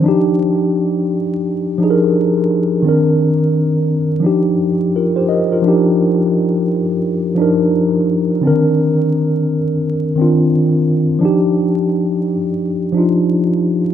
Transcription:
0.02 1.18 F3 medium
0.02 1.19 D4 medium
0.06 1.20 D#4 medium
0.06 1.21 G4 medium
1.78 2.67 F3 medium
1.78 2.68 D4 medium
1.78 2.69 D#4 medium
1.84 1.90 G#4 medium
1.90 2.73 A#4 medium
2.82 3.97 D#3 medium
2.82 3.98 C4 medium
2.82 3.99 D4 medium
2.89 4.00 A#4 medium
4.20 4.52 F3 medium
4.20 4.53 D4 medium
4.25 4.54 D#4 medium
4.25 4.55 G4 medium
4.96 5.16 F4 medium
4.96 5.16 A#4 medium
5.16 5.28 G4 medium
5.16 5.28 C5 medium
5.29 5.50 A#4 medium
5.29 5.49 D#5 medium
5.52 5.85 F4 medium
5.52 5.84 A#4 medium
5.62 6.77 F3 medium
5.62 6.78 D4 medium
5.66 6.79 D#4 medium
5.66 6.80 G4 medium
7.35 8.24 F3 medium
7.35 8.26 D4 medium
7.40 8.27 D#4 medium
7.40 8.28 A#4 medium
8.41 8.50 D3 medium
8.41 9.57 C4 medium
8.41 9.58 D4 medium
8.47 9.59 D#3 medium
8.47 9.59 A#4 loud
10.15 11.04 D#3 medium
10.15 11.05 C4 medium
10.15 11.06 D4 medium
10.21 11.07 F4 medium
11.19 12.34 F3 medium
11.19 12.35 D4 medium
11.19 12.36 D#4 medium
11.25 12.37 G4 medium
12.93 13.82 F3 medium
12.93 13.83 D4 medium
12.97 13.84 D#4 medium
12.97 13.85 F4 medium

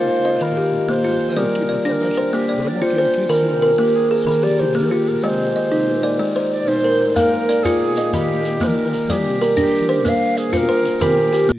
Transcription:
0.00 0.24 F4 medium
0.00 0.44 C5 medium
0.00 0.24 F5 medium
0.25 0.57 D#5 medium
0.41 0.73 D#3 medium
0.41 0.91 A#4 medium
0.57 1.05 G4 medium
0.89 1.21 A#3 medium
0.89 1.39 C5 medium
1.04 1.53 F4 medium
1.36 1.69 G3 medium
1.36 1.86 A#4 medium
1.36 1.68 D5 medium
1.69 2.17 D5 medium
1.85 2.17 D4 medium
1.85 1.93 C5 medium
1.92 2.36 A#4 medium
2.17 2.50 C5 medium
2.33 2.65 A#3 medium
2.33 2.69 G4 medium
2.49 2.98 D5 medium
2.67 2.83 D5 medium
2.82 3.14 F4 medium
2.82 3.30 C5 medium
2.98 3.46 C5 medium
3.29 3.62 D#3 medium
3.29 3.61 A#4 medium
3.29 3.81 A#4 medium
3.62 4.11 A#4 medium
3.78 4.10 A#3 medium
3.78 3.97 G4 medium
3.95 4.12 G#4 medium
4.10 4.59 G#4 medium
4.10 4.27 A#4 medium
4.27 4.59 D#3 medium
4.27 4.45 A#4 medium
4.43 4.91 G4 medium
4.43 4.61 D5 medium
4.59 4.77 C5 medium
4.75 5.07 A#3 medium
4.75 4.93 A#4 medium
4.91 5.39 F4 medium
4.91 5.10 G4 medium
5.08 5.24 A#4 medium
5.23 5.56 G#3 medium
5.23 5.29 D5 medium
5.23 5.55 D#5 medium
5.28 6.27 C5 medium
5.56 6.04 D#5 medium
5.72 6.04 D#4 medium
6.03 6.52 D5 medium
6.19 6.52 G#3 medium
6.36 6.84 C5 medium
6.50 6.69 D5 medium
6.68 7.00 D#4 medium
6.68 7.08 C5 loud
6.84 7.32 A#4 medium
7.08 7.17 C5 medium
7.15 7.48 A#3 medium
7.15 7.65 A#4 loud
7.15 7.64 F5 medium
7.15 shekere medium
7.49 7.97 D5 medium
7.49 shekere medium
7.63 7.97 F4 medium
7.63 8.15 G#4 loud
7.63 shekere medium
7.96 8.29 D#5 medium
7.96 shekere medium
8.13 8.45 D#3 medium
8.13 8.64 G4 loud
8.13 shekere medium
8.45 shekere soft
8.60 8.93 A#3 medium
8.60 8.67 C5 medium
8.60 shekere medium
8.66 9.13 A#4 loud
8.93 shekere medium
9.09 9.41 G3 medium
9.09 9.58 G4 loud
9.09 9.57 D5 medium
9.09 shekere medium
9.41 9.89 A#4 medium
9.41 shekere medium
9.57 9.89 D4 medium
9.57 10.08 G4 loud
9.57 shekere medium
9.89 10.21 C5 medium
10.05 10.37 A#3 medium
10.05 10.39 F5 medium
10.05 shekere medium
10.37 10.54 G#4 medium
10.37 shekere medium
10.53 10.85 F4 medium
10.53 10.58 C5 loud
10.53 shekere medium
10.57 11.03 A#4 loud
10.69 11.17 C5 medium
10.85 shekere medium
11.01 11.33 D#3 medium
11.01 11.51 G4 medium
11.01 11.49 A#4 medium
11.01 shekere medium
11.33 11.52 G4 medium
11.33 shekere medium

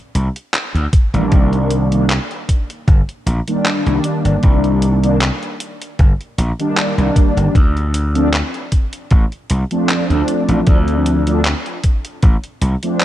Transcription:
0.15 0.28 C2 medium
0.15 closed hi-hat medium
0.36 closed hi-hat soft
0.54 clap loud
0.54 closed hi-hat medium
0.75 0.86 D2 medium
0.75 closed hi-hat soft
0.93 kick loud
0.93 closed hi-hat medium
1.14 1.25 A1 loud
1.14 1.87 D#3 medium
1.14 1.87 G3 medium
1.14 1.87 A#3 medium
1.14 1.88 D4 loud
1.14 closed hi-hat soft
1.32 2.17 C2 medium
1.32 kick loud
1.32 closed hi-hat medium
1.53 closed hi-hat soft
1.70 closed hi-hat medium
1.91 2.05 D#3 medium
1.91 2.05 G3 medium
1.91 2.05 A#3 medium
1.91 2.06 D4 loud
1.91 closed hi-hat soft
2.10 clap loud
2.10 closed hi-hat soft
2.31 closed hi-hat soft
2.49 kick medium
2.49 closed hi-hat medium
2.70 closed hi-hat medium
2.87 3.00 G1 medium
2.87 kick loud
2.87 closed hi-hat soft
3.09 closed hi-hat soft
3.26 3.39 A#1 loud
3.26 closed hi-hat medium
3.47 3.81 D#3 medium
3.47 3.82 G3 medium
3.47 3.82 A#3 medium
3.47 3.82 D4 medium
3.47 closed hi-hat soft
3.66 clap loud
3.66 closed hi-hat soft
3.85 3.97 C2 medium
3.85 4.98 D#3 medium
3.85 4.98 G3 medium
3.85 4.99 A#3 medium
3.85 4.99 D4 medium
3.85 closed hi-hat soft
4.04 closed hi-hat medium
4.25 4.36 G1 loud
4.25 closed hi-hat soft
4.43 5.29 C2 medium
4.43 kick loud
4.43 closed hi-hat soft
4.64 closed hi-hat soft
4.82 closed hi-hat medium
5.03 5.16 D#3 medium
5.03 5.17 G3 medium
5.03 5.17 A#3 medium
5.03 5.17 D4 loud
5.03 closed hi-hat soft
5.21 clap loud
5.21 closed hi-hat soft
5.43 closed hi-hat soft
5.60 closed hi-hat medium
5.82 closed hi-hat soft
5.99 6.12 G1 medium
5.99 kick loud
5.99 closed hi-hat medium
6.21 closed hi-hat soft
6.38 6.51 A#1 loud
6.38 closed hi-hat medium
6.59 6.93 D#3 medium
6.59 6.93 G3 medium
6.59 6.94 A#3 medium
6.59 6.94 D4 medium
6.59 closed hi-hat soft
6.77 clap loud
6.77 closed hi-hat soft
6.98 7.09 C2 loud
6.98 7.53 D#3 medium
6.98 7.53 G3 medium
6.98 7.53 A#3 medium
6.98 7.54 D4 medium
6.98 closed hi-hat soft
7.16 kick loud
7.16 closed hi-hat medium
7.37 7.48 G1 loud
7.37 closed hi-hat soft
7.55 8.41 D2 medium
7.55 kick loud
7.55 closed hi-hat medium
7.77 closed hi-hat soft
7.94 closed hi-hat medium
8.14 8.28 F3 loud
8.14 8.28 A3 medium
8.14 8.28 C4 medium
8.14 8.29 D4 loud
8.14 closed hi-hat soft
8.34 clap loud
8.34 closed hi-hat soft
8.54 closed hi-hat soft
8.72 kick medium
8.72 closed hi-hat medium
8.93 closed hi-hat medium
9.11 9.24 A1 medium
9.11 kick loud
9.11 closed hi-hat soft
9.32 closed hi-hat soft
9.50 9.63 C2 medium
9.50 closed hi-hat medium
9.71 10.05 F3 medium
9.71 10.05 A3 medium
9.71 10.05 C4 medium
9.71 10.06 D4 medium
9.71 closed hi-hat medium
9.89 clap loud
9.89 closed hi-hat soft
10.08 10.21 D2 loud
10.08 11.21 F3 medium
10.08 11.21 A3 medium
10.08 11.22 C4 medium
10.08 11.22 D4 medium
10.08 closed hi-hat soft
10.28 closed hi-hat medium
10.49 10.60 A1 loud
10.49 closed hi-hat soft
10.67 11.53 D2 loud
10.67 kick loud
10.67 closed hi-hat medium
10.88 closed hi-hat soft
11.06 closed hi-hat loud
11.26 11.40 F3 medium
11.26 11.40 A3 medium
11.26 11.40 C4 medium
11.26 11.40 D4 loud
11.26 closed hi-hat medium
11.45 clap loud
11.45 closed hi-hat medium
11.66 closed hi-hat soft
11.84 kick medium
11.84 closed hi-hat loud
12.05 closed hi-hat medium
12.22 12.36 A1 medium
12.22 kick loud
12.22 closed hi-hat medium
12.44 closed hi-hat soft
12.61 12.74 C2 loud
12.61 closed hi-hat medium
12.83 13.05 F3 medium
12.83 13.05 A3 medium
12.83 13.05 C4 medium
12.83 13.05 D4 medium
12.83 closed hi-hat medium
13.00 clap loud
13.00 closed hi-hat medium

